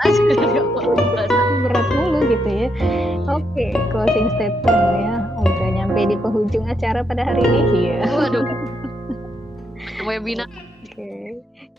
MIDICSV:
0, 0, Header, 1, 4, 480
1, 0, Start_track
1, 0, Key_signature, -5, "minor"
1, 0, Tempo, 460829
1, 48, Time_signature, 4, 2, 24, 8
1, 11517, End_track
2, 0, Start_track
2, 0, Title_t, "Hollow-body jazz guitar"
2, 0, Program_c, 0, 26
2, 56, Note_on_c, 0, 68, 78
2, 354, Note_off_c, 0, 68, 0
2, 393, Note_on_c, 0, 70, 75
2, 1017, Note_off_c, 0, 70, 0
2, 1022, Note_on_c, 0, 74, 97
2, 1348, Note_off_c, 0, 74, 0
2, 1355, Note_on_c, 0, 71, 84
2, 1789, Note_off_c, 0, 71, 0
2, 1819, Note_on_c, 0, 73, 88
2, 1957, Note_off_c, 0, 73, 0
2, 1986, Note_on_c, 0, 72, 79
2, 2307, Note_on_c, 0, 70, 66
2, 2309, Note_off_c, 0, 72, 0
2, 2744, Note_off_c, 0, 70, 0
2, 3907, Note_on_c, 0, 73, 77
2, 3992, Note_off_c, 0, 73, 0
2, 4244, Note_on_c, 0, 75, 83
2, 4867, Note_off_c, 0, 75, 0
2, 4872, Note_on_c, 0, 77, 105
2, 5686, Note_on_c, 0, 73, 72
2, 5688, Note_off_c, 0, 77, 0
2, 6588, Note_off_c, 0, 73, 0
2, 7754, Note_on_c, 0, 70, 79
2, 11042, Note_off_c, 0, 70, 0
2, 11517, End_track
3, 0, Start_track
3, 0, Title_t, "Upright piano"
3, 0, Program_c, 1, 0
3, 387, Note_on_c, 1, 61, 50
3, 388, Note_on_c, 1, 60, 60
3, 389, Note_on_c, 1, 65, 53
3, 393, Note_on_c, 1, 68, 64
3, 518, Note_off_c, 1, 61, 0
3, 519, Note_off_c, 1, 60, 0
3, 519, Note_off_c, 1, 65, 0
3, 521, Note_off_c, 1, 68, 0
3, 849, Note_on_c, 1, 59, 58
3, 855, Note_on_c, 1, 62, 57
3, 857, Note_on_c, 1, 65, 53
3, 861, Note_on_c, 1, 69, 65
3, 988, Note_off_c, 1, 59, 0
3, 991, Note_off_c, 1, 62, 0
3, 992, Note_off_c, 1, 65, 0
3, 995, Note_off_c, 1, 69, 0
3, 2919, Note_on_c, 1, 63, 49
3, 2920, Note_on_c, 1, 57, 52
3, 2920, Note_on_c, 1, 60, 51
3, 2925, Note_on_c, 1, 65, 62
3, 3213, Note_off_c, 1, 63, 0
3, 3214, Note_off_c, 1, 57, 0
3, 3214, Note_off_c, 1, 60, 0
3, 3216, Note_off_c, 1, 65, 0
3, 4834, Note_on_c, 1, 60, 56
3, 4835, Note_on_c, 1, 56, 64
3, 4838, Note_on_c, 1, 61, 57
3, 4839, Note_on_c, 1, 65, 67
3, 5132, Note_off_c, 1, 56, 0
3, 5132, Note_off_c, 1, 60, 0
3, 5134, Note_off_c, 1, 61, 0
3, 5134, Note_off_c, 1, 65, 0
3, 6129, Note_on_c, 1, 56, 61
3, 6137, Note_on_c, 1, 60, 60
3, 6138, Note_on_c, 1, 61, 64
3, 6139, Note_on_c, 1, 65, 72
3, 6269, Note_off_c, 1, 56, 0
3, 6273, Note_off_c, 1, 60, 0
3, 6273, Note_off_c, 1, 61, 0
3, 6274, Note_off_c, 1, 65, 0
3, 7573, Note_on_c, 1, 46, 55
3, 7578, Note_on_c, 1, 60, 52
3, 7582, Note_on_c, 1, 56, 52
3, 7583, Note_on_c, 1, 65, 67
3, 7584, Note_on_c, 1, 61, 52
3, 7659, Note_off_c, 1, 46, 0
3, 7674, Note_on_c, 1, 46, 59
3, 7707, Note_on_c, 1, 58, 60
3, 7715, Note_off_c, 1, 60, 0
3, 7717, Note_off_c, 1, 56, 0
3, 7717, Note_off_c, 1, 65, 0
3, 7718, Note_off_c, 1, 61, 0
3, 7735, Note_on_c, 1, 60, 57
3, 7771, Note_on_c, 1, 61, 58
3, 7797, Note_on_c, 1, 68, 68
3, 8221, Note_on_c, 1, 72, 41
3, 8296, Note_on_c, 1, 75, 40
3, 8381, Note_on_c, 1, 80, 42
3, 8481, Note_on_c, 1, 84, 36
3, 8585, Note_on_c, 1, 87, 36
3, 8690, Note_on_c, 1, 92, 35
3, 8815, Note_on_c, 1, 96, 32
3, 11004, Note_off_c, 1, 46, 0
3, 11037, Note_off_c, 1, 58, 0
3, 11065, Note_off_c, 1, 60, 0
3, 11101, Note_off_c, 1, 61, 0
3, 11127, Note_off_c, 1, 68, 0
3, 11509, Note_off_c, 1, 72, 0
3, 11517, Note_off_c, 1, 75, 0
3, 11517, Note_off_c, 1, 80, 0
3, 11517, Note_off_c, 1, 84, 0
3, 11517, Note_off_c, 1, 87, 0
3, 11517, Note_off_c, 1, 92, 0
3, 11517, Note_off_c, 1, 96, 0
3, 11517, End_track
4, 0, Start_track
4, 0, Title_t, "Upright bass"
4, 0, Program_c, 2, 32
4, 38, Note_on_c, 2, 34, 74
4, 958, Note_off_c, 2, 34, 0
4, 1000, Note_on_c, 2, 31, 75
4, 1918, Note_off_c, 2, 31, 0
4, 1953, Note_on_c, 2, 36, 73
4, 2875, Note_off_c, 2, 36, 0
4, 2914, Note_on_c, 2, 41, 85
4, 3682, Note_off_c, 2, 41, 0
4, 3720, Note_on_c, 2, 36, 64
4, 3867, Note_off_c, 2, 36, 0
4, 3874, Note_on_c, 2, 34, 80
4, 4324, Note_off_c, 2, 34, 0
4, 4350, Note_on_c, 2, 35, 74
4, 4803, Note_off_c, 2, 35, 0
4, 4830, Note_on_c, 2, 29, 76
4, 5602, Note_off_c, 2, 29, 0
4, 5637, Note_on_c, 2, 41, 63
4, 5786, Note_off_c, 2, 41, 0
4, 5795, Note_on_c, 2, 34, 79
4, 6720, Note_off_c, 2, 34, 0
4, 6753, Note_on_c, 2, 29, 77
4, 7680, Note_off_c, 2, 29, 0
4, 7719, Note_on_c, 2, 34, 81
4, 11007, Note_off_c, 2, 34, 0
4, 11517, End_track
0, 0, End_of_file